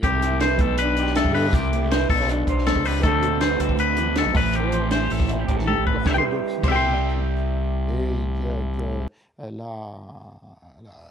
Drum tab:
CC |----------------|----------------|----------------|----------------|
HH |x-x-x-x-x-x-x-o-|x-x-x-o-x-x-x-o-|x-x-x-x-x-x-x-o-|x-x-x-o-x-x-----|
SD |----o------oo---|----o--o---oo---|----o-------o---|----o--o---o----|
T1 |----------------|----------------|----------------|------------o---|
BD |o-----o------o--|o-----o---o--o--|o------o------o-|-------o--o---o-|

CC |------x---------|----------------|
HH |----------------|----------------|
SD |o---------------|----------------|
T1 |----------------|----------------|
BD |o-----o---------|----------------|